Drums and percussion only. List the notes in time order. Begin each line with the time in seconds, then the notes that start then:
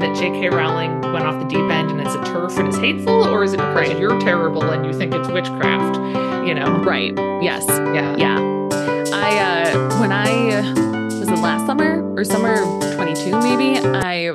8.71 shaker
9.06 shaker
9.31 shaker
9.39 shaker
9.65 shaker
9.90 shaker
10.25 shaker
10.51 shaker
10.59 shaker
10.76 shaker
11.10 shaker
11.36 shaker
12.30 shaker
12.56 shaker
12.64 shaker
12.81 shaker
13.15 shaker
13.41 shaker
13.50 shaker
13.75 shaker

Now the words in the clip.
that J.K. Rowling went off the deep end and is a TERF and is hateful, or is it because Right. you're terrible and you think it's witchcraft? You know, Right. Yes. yeah, Yeah. I uh when I was it last summer or summer of 22 maybe, I